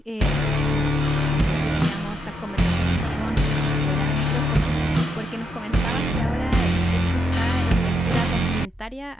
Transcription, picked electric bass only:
0.22 D1
1.40 D#1
2.58 F1
2.98 D1
3.37 D1
4.55 D#1
5.74 F1
6.13 D1
6.53 F1
7.72 F1
8.11 F1

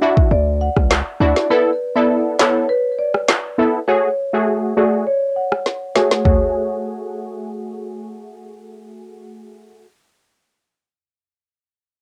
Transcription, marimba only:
0.02 E5
0.31 D5
0.61 F#5
1.21 D5
1.50 B4
1.96 D5
2.39 C#5
2.69 B4
2.99 D5
3.88 C#5
4.33 E5
4.77 D5
5.07 C#5
5.36 F#5
5.96 C#5
6.25 C#5

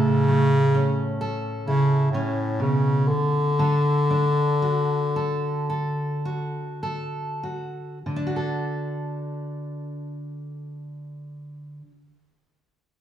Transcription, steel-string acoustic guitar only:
Already playing: A2 A4
0.28 A3
0.75 C#4
1.21 A4
1.68 E4
2.14 C#4
2.59 B2
3.59 D3 A4
4.10 D4
4.62 F#4
5.16 A4
5.70 A4
6.25 F#4
6.83 A4
7.43 F#4
8.06 D3
8.16 D4
8.27 F#4
8.36 A4

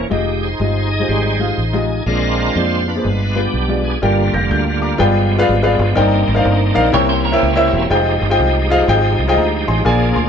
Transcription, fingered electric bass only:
0.11 F1
0.60 G1
1.09 G#1
1.58 A1
2.06 A#1
2.56 F2
3.05 G1
3.54 B1
4.03 G1
4.34 F1
4.51 D2
5.00 G1
5.49 G#1
5.79 G1
5.97 G1
6.28 G#1
6.45 G1
6.76 A#1
6.94 C2
7.43 C#2
7.73 E1
7.91 F1
8.21 G1
8.39 C2
8.88 G#1
9.19 C2
9.37 D2
9.68 A1
9.85 A#1
10.16 D2

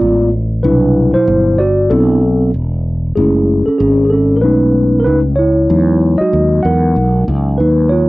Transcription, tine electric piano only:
Already playing: G#3 B3 F4 D5
0.63 B2 F#3 D4 E4 B4
1.14 E4 C5
1.58 F#4 D5
1.90 F#3 B3 C4 D4 E4 A4
3.16 G#3 A3 C#4 E4 G#4
3.66 C#4 A4
3.79 C#4 G#4
4.05 G#4
4.10 C#4 A4
4.36 A#4
4.41 G#3 A3 C#4 D#4 B4
5.00 A#4
5.04 D#4 B4
5.36 E4 C#5
5.69 F#3 G#3 D#4
6.18 F#4 D#5
6.63 A#4 F#5
7.58 D#4 B4
7.89 F4 C#5

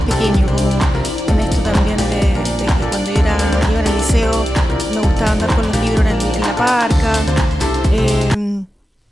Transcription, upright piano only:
0.11 C3 C4 E4 G4 A4
0.48 C3 C4 E4 G4 C5
0.95 F3 C4 E4 G4 A#4
1.28 F3 C4 D#4 F4 A4
1.65 F3 C4 D#4 F4 C5
1.98 A#2 A#3 D4 F4 G4
2.35 A#2 A#3 D4 F4 A#4
2.82 A#2 A#3 D4 F4 A4
3.15 D3 C4 D4 F4 A4
3.52 D3 C4 D4 F4 C5
3.86 C3 C4 E4 G4 A4
4.23 C3 C4 E4 G4 C5
4.69 F3 C4 E4 G4 A#4
5.03 F3 C4 D#4 F4 A4
5.40 F3 C4 D#4 F4 C5
5.73 A#2 A#3 D4 F4 G4
6.10 A#2 A#3 D4 F4 A#4
6.57 A#2 A#3 D4 F4 A4
6.91 D3 C4 D4 F4 A4
7.27 D3 C4 D4 F4 C5
7.61 C3 C4 E4 G4 A4
7.98 C3 C4 E4 G4 C5

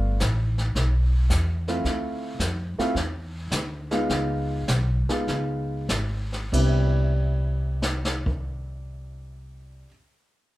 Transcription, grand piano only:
Already playing: A3 B3 D4 F4
1.68 A3 C4 E4 F4
2.79 A3 C4 E4 F4
3.91 G#3 B3 D#4 F4
5.09 G#3 B3 D#4 F4
6.52 C3 G3 B3 D4 E4

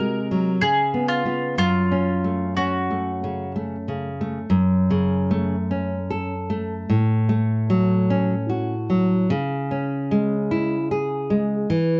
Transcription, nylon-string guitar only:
Already playing: C3 F#4
0.00 G#3
0.31 F#3
0.62 C#3
0.94 B3
1.25 B3 F4
1.58 F#2
1.91 C#4
2.24 A3
2.57 C#4
2.91 A3
3.24 C#3
3.56 A3
3.88 C#3
4.21 A3
4.50 F#2
4.90 C#3
5.31 A3
5.71 C#4
6.10 A4
6.50 A3
6.89 A2
7.29 A3
7.70 F#3
8.10 C#4
8.50 F#4
8.90 F#3
9.30 C#3
9.71 C#4
10.11 G#3
10.51 E4
10.91 G#4
11.30 G#3
11.70 E3

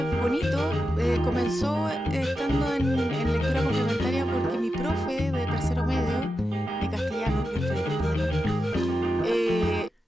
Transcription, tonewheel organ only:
0.12 G#3 A#3 D#4 G4
0.70 G#3 A#3 D#4 G4
1.00 G#3 A#3 D#4 G4
3.24 G#3 A#3 D#4 A#4
3.99 G#3 A#3 D#4 A#4
4.29 D#4 F4
4.44 G#3 A#3 D#4 G4
4.88 G#3 A#3 D#4 G4
5.47 G#3 A#3 D#4 G4
5.76 G#3 A#3 D#4 G4
7.99 G#3 A#3 D#4 G4
8.72 G#3 A#3 D#4 G4
9.03 D#4 G4
9.19 G#3 A#3 D#4 G4
9.62 G#3 A#3 D#4 G4

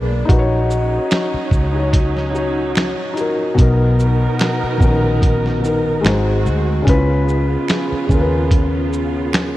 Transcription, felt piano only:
Already playing: A#3 G#4 B4 D5
0.25 D#4 F#4
0.32 B4
0.39 C#5
1.72 D#4 F#4
1.79 C#5
2.31 D#4 F#4
2.38 C#5
3.13 D#4 F#4
3.20 A#4
3.54 B2 B3
3.59 D#4 A#4
4.77 D#3 B3
4.82 C#4 A#4
4.88 D#4
5.60 D#3 B3
5.65 D#4 A#4
6.01 G#3 D#4
6.05 F#4 C5
6.82 C#3 C#4
6.87 E4 B4
6.93 F4
8.07 C#3 C#4
8.12 F4 A#4
8.21 B4

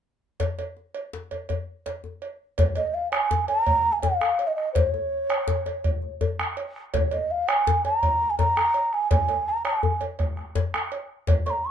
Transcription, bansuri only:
2.58 C#5
2.76 D#5
2.94 F5
3.12 G#5
3.48 A#5
3.92 G#5
4.01 F5
4.47 D#5
4.55 D#5
4.73 C5
4.87 C#5
6.94 C#5
7.12 D#5
7.31 F5
7.48 G#5
7.85 A#5
8.30 G#5
8.38 A#5
8.94 G#5
9.11 G#5
9.49 A#5
9.65 G#5
11.46 C#6
11.50 A#5
11.65 C#6

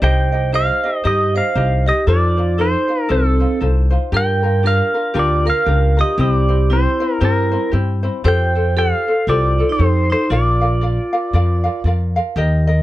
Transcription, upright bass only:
0.02 C2
1.05 G2
1.56 C2
2.07 F2
3.10 C2
3.62 C2
4.12 G2
5.15 D2
5.67 C#2
6.18 C2
7.21 G2
7.73 G2
8.24 F2
9.27 C2
9.79 F2
10.30 A#1
11.33 F2
11.84 F2
12.36 D#2

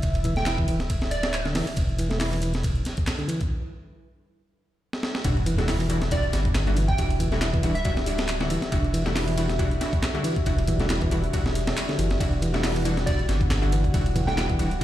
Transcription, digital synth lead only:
0.37 G5
0.46 G5
1.11 D5
6.12 D5
6.88 G5
6.97 G5
7.75 E5
7.85 E5
13.06 D5
14.27 G5
14.37 G5

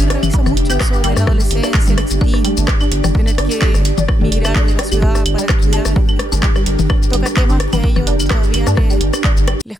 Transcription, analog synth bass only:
0.00 G1
0.23 G1
0.46 F1
0.70 G1
1.04 G1
1.17 G2
1.51 G1
1.87 G1
2.10 G1
2.57 G1
2.91 G1
3.04 G1
3.38 G1
3.74 G1
3.98 G1
4.21 F1
4.45 G1
4.92 G1
5.26 G1
5.62 G1
5.85 G1
6.32 G1
6.66 G1
6.79 G1
7.13 G1
7.49 G1
7.73 G1
7.96 F1
8.20 G1
8.54 G1
8.67 G2
9.01 G1
9.37 G1

